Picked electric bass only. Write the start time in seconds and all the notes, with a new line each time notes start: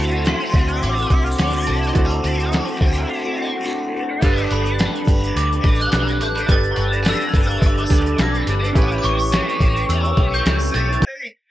Already playing: D2
0.54 D2
0.82 A1
1.11 C2
1.39 D2
1.68 C2
1.96 D2
2.24 D2
2.81 D2
4.23 G1
4.51 G1
5.08 G1
5.36 D2
5.64 A1
5.92 B1
6.21 A1
6.49 G1
6.77 G1
7.34 G1
7.62 G1
7.91 D2
8.18 B1
8.47 G1
8.76 A1
9.04 A1
9.61 A1
9.89 E2
10.17 B1
10.46 C#2
10.75 B1